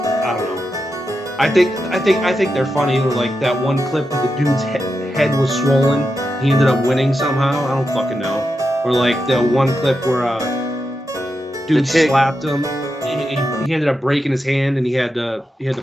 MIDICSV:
0, 0, Header, 1, 2, 480
1, 0, Start_track
1, 0, Tempo, 683371
1, 18, Time_signature, 3, 2, 24, 8
1, 5778, Tempo, 708383
1, 6738, Tempo, 745342
1, 8658, Tempo, 705882
1, 9362, End_track
2, 0, Start_track
2, 0, Title_t, "Harpsichord"
2, 0, Program_c, 0, 6
2, 25, Note_on_c, 0, 59, 31
2, 26, Note_on_c, 0, 44, 44
2, 26, Note_on_c, 0, 64, 61
2, 143, Note_off_c, 0, 64, 0
2, 152, Note_on_c, 0, 66, 52
2, 217, Note_off_c, 0, 44, 0
2, 267, Note_off_c, 0, 66, 0
2, 268, Note_on_c, 0, 68, 67
2, 270, Note_on_c, 0, 42, 43
2, 386, Note_off_c, 0, 68, 0
2, 399, Note_on_c, 0, 71, 62
2, 462, Note_off_c, 0, 42, 0
2, 509, Note_on_c, 0, 40, 44
2, 513, Note_off_c, 0, 71, 0
2, 517, Note_on_c, 0, 69, 71
2, 633, Note_off_c, 0, 69, 0
2, 645, Note_on_c, 0, 66, 56
2, 702, Note_off_c, 0, 40, 0
2, 753, Note_on_c, 0, 44, 40
2, 758, Note_off_c, 0, 66, 0
2, 758, Note_on_c, 0, 68, 63
2, 875, Note_off_c, 0, 68, 0
2, 883, Note_on_c, 0, 71, 61
2, 945, Note_off_c, 0, 44, 0
2, 965, Note_off_c, 0, 59, 0
2, 991, Note_on_c, 0, 43, 46
2, 994, Note_on_c, 0, 57, 34
2, 996, Note_on_c, 0, 73, 72
2, 997, Note_off_c, 0, 71, 0
2, 1114, Note_off_c, 0, 73, 0
2, 1121, Note_on_c, 0, 69, 62
2, 1184, Note_off_c, 0, 43, 0
2, 1237, Note_off_c, 0, 69, 0
2, 1238, Note_on_c, 0, 71, 66
2, 1240, Note_on_c, 0, 40, 45
2, 1356, Note_off_c, 0, 71, 0
2, 1356, Note_on_c, 0, 67, 64
2, 1430, Note_off_c, 0, 40, 0
2, 1447, Note_off_c, 0, 57, 0
2, 1472, Note_on_c, 0, 57, 34
2, 1473, Note_on_c, 0, 42, 48
2, 1475, Note_off_c, 0, 67, 0
2, 1475, Note_on_c, 0, 69, 68
2, 1665, Note_off_c, 0, 42, 0
2, 1678, Note_off_c, 0, 69, 0
2, 1717, Note_on_c, 0, 43, 46
2, 1719, Note_on_c, 0, 67, 66
2, 1905, Note_off_c, 0, 43, 0
2, 1918, Note_off_c, 0, 67, 0
2, 1942, Note_on_c, 0, 47, 51
2, 1945, Note_on_c, 0, 66, 74
2, 2065, Note_off_c, 0, 66, 0
2, 2075, Note_on_c, 0, 67, 68
2, 2133, Note_off_c, 0, 47, 0
2, 2178, Note_on_c, 0, 45, 42
2, 2182, Note_on_c, 0, 69, 63
2, 2189, Note_off_c, 0, 67, 0
2, 2368, Note_off_c, 0, 45, 0
2, 2418, Note_off_c, 0, 69, 0
2, 2418, Note_on_c, 0, 67, 70
2, 2419, Note_on_c, 0, 47, 53
2, 2608, Note_off_c, 0, 47, 0
2, 2619, Note_off_c, 0, 67, 0
2, 2646, Note_on_c, 0, 49, 51
2, 2649, Note_on_c, 0, 66, 73
2, 2840, Note_off_c, 0, 49, 0
2, 2853, Note_off_c, 0, 66, 0
2, 2863, Note_off_c, 0, 57, 0
2, 2885, Note_on_c, 0, 59, 35
2, 2886, Note_on_c, 0, 50, 52
2, 2892, Note_on_c, 0, 66, 78
2, 3078, Note_off_c, 0, 50, 0
2, 3094, Note_off_c, 0, 66, 0
2, 3128, Note_on_c, 0, 69, 77
2, 3131, Note_on_c, 0, 45, 49
2, 3322, Note_off_c, 0, 45, 0
2, 3332, Note_off_c, 0, 69, 0
2, 3371, Note_on_c, 0, 42, 55
2, 3372, Note_on_c, 0, 71, 69
2, 3564, Note_off_c, 0, 42, 0
2, 3612, Note_off_c, 0, 71, 0
2, 3615, Note_on_c, 0, 45, 52
2, 3621, Note_on_c, 0, 69, 78
2, 3736, Note_off_c, 0, 69, 0
2, 3739, Note_on_c, 0, 73, 77
2, 3806, Note_off_c, 0, 45, 0
2, 3819, Note_off_c, 0, 59, 0
2, 3855, Note_off_c, 0, 73, 0
2, 3855, Note_on_c, 0, 47, 51
2, 3857, Note_on_c, 0, 59, 38
2, 3858, Note_on_c, 0, 74, 88
2, 3974, Note_off_c, 0, 74, 0
2, 3974, Note_on_c, 0, 71, 73
2, 4044, Note_off_c, 0, 47, 0
2, 4088, Note_on_c, 0, 45, 55
2, 4091, Note_off_c, 0, 71, 0
2, 4094, Note_on_c, 0, 73, 86
2, 4278, Note_off_c, 0, 45, 0
2, 4302, Note_off_c, 0, 59, 0
2, 4329, Note_off_c, 0, 73, 0
2, 4329, Note_on_c, 0, 43, 55
2, 4333, Note_on_c, 0, 71, 86
2, 4334, Note_on_c, 0, 59, 37
2, 4519, Note_off_c, 0, 43, 0
2, 4533, Note_off_c, 0, 71, 0
2, 4567, Note_on_c, 0, 74, 83
2, 4569, Note_on_c, 0, 45, 57
2, 4686, Note_off_c, 0, 74, 0
2, 4691, Note_on_c, 0, 78, 87
2, 4759, Note_off_c, 0, 45, 0
2, 4801, Note_on_c, 0, 47, 58
2, 4807, Note_on_c, 0, 76, 84
2, 4808, Note_off_c, 0, 78, 0
2, 4995, Note_off_c, 0, 47, 0
2, 5047, Note_off_c, 0, 76, 0
2, 5052, Note_on_c, 0, 50, 51
2, 5052, Note_on_c, 0, 74, 79
2, 5244, Note_off_c, 0, 50, 0
2, 5264, Note_off_c, 0, 59, 0
2, 5283, Note_on_c, 0, 79, 96
2, 5284, Note_on_c, 0, 52, 52
2, 5289, Note_on_c, 0, 59, 38
2, 5291, Note_off_c, 0, 74, 0
2, 5481, Note_off_c, 0, 52, 0
2, 5492, Note_off_c, 0, 79, 0
2, 5525, Note_on_c, 0, 47, 52
2, 5530, Note_on_c, 0, 76, 86
2, 5725, Note_off_c, 0, 47, 0
2, 5741, Note_off_c, 0, 76, 0
2, 5751, Note_off_c, 0, 59, 0
2, 5782, Note_on_c, 0, 52, 55
2, 5783, Note_on_c, 0, 64, 75
2, 5786, Note_on_c, 0, 61, 39
2, 5972, Note_off_c, 0, 52, 0
2, 5985, Note_off_c, 0, 64, 0
2, 6021, Note_on_c, 0, 64, 52
2, 6027, Note_on_c, 0, 67, 76
2, 6211, Note_off_c, 0, 64, 0
2, 6233, Note_off_c, 0, 61, 0
2, 6257, Note_on_c, 0, 42, 52
2, 6258, Note_on_c, 0, 59, 39
2, 6258, Note_on_c, 0, 71, 82
2, 6261, Note_off_c, 0, 67, 0
2, 6377, Note_off_c, 0, 71, 0
2, 6385, Note_on_c, 0, 67, 68
2, 6448, Note_off_c, 0, 42, 0
2, 6500, Note_off_c, 0, 67, 0
2, 6504, Note_on_c, 0, 38, 45
2, 6510, Note_on_c, 0, 69, 69
2, 6695, Note_off_c, 0, 38, 0
2, 6712, Note_off_c, 0, 59, 0
2, 6745, Note_off_c, 0, 69, 0
2, 6751, Note_on_c, 0, 42, 44
2, 6753, Note_on_c, 0, 58, 34
2, 6757, Note_on_c, 0, 70, 78
2, 6865, Note_off_c, 0, 70, 0
2, 6866, Note_on_c, 0, 71, 70
2, 6935, Note_off_c, 0, 42, 0
2, 6980, Note_off_c, 0, 71, 0
2, 6982, Note_on_c, 0, 54, 43
2, 6984, Note_on_c, 0, 73, 70
2, 7174, Note_off_c, 0, 54, 0
2, 7199, Note_off_c, 0, 58, 0
2, 7217, Note_off_c, 0, 73, 0
2, 7223, Note_on_c, 0, 62, 31
2, 7224, Note_on_c, 0, 47, 39
2, 7225, Note_on_c, 0, 73, 78
2, 7227, Note_on_c, 0, 59, 31
2, 7563, Note_off_c, 0, 47, 0
2, 7610, Note_off_c, 0, 62, 0
2, 7612, Note_off_c, 0, 59, 0
2, 7654, Note_off_c, 0, 73, 0
2, 7662, Note_on_c, 0, 73, 39
2, 7705, Note_on_c, 0, 42, 40
2, 7707, Note_off_c, 0, 73, 0
2, 7707, Note_on_c, 0, 71, 51
2, 7958, Note_on_c, 0, 69, 57
2, 8040, Note_off_c, 0, 42, 0
2, 8155, Note_off_c, 0, 69, 0
2, 8181, Note_off_c, 0, 71, 0
2, 8183, Note_on_c, 0, 35, 37
2, 8189, Note_on_c, 0, 71, 53
2, 8306, Note_off_c, 0, 71, 0
2, 8312, Note_on_c, 0, 73, 62
2, 8512, Note_off_c, 0, 73, 0
2, 8516, Note_off_c, 0, 35, 0
2, 8558, Note_on_c, 0, 74, 62
2, 8663, Note_on_c, 0, 62, 33
2, 8668, Note_off_c, 0, 74, 0
2, 8668, Note_on_c, 0, 50, 50
2, 8668, Note_on_c, 0, 71, 68
2, 8779, Note_off_c, 0, 50, 0
2, 8794, Note_on_c, 0, 49, 45
2, 8903, Note_off_c, 0, 49, 0
2, 8907, Note_off_c, 0, 71, 0
2, 8921, Note_on_c, 0, 47, 49
2, 8923, Note_on_c, 0, 76, 72
2, 9027, Note_off_c, 0, 47, 0
2, 9037, Note_on_c, 0, 49, 49
2, 9144, Note_off_c, 0, 49, 0
2, 9153, Note_off_c, 0, 76, 0
2, 9160, Note_on_c, 0, 47, 47
2, 9160, Note_on_c, 0, 74, 62
2, 9264, Note_off_c, 0, 47, 0
2, 9271, Note_on_c, 0, 45, 47
2, 9362, Note_off_c, 0, 45, 0
2, 9362, Note_off_c, 0, 62, 0
2, 9362, Note_off_c, 0, 74, 0
2, 9362, End_track
0, 0, End_of_file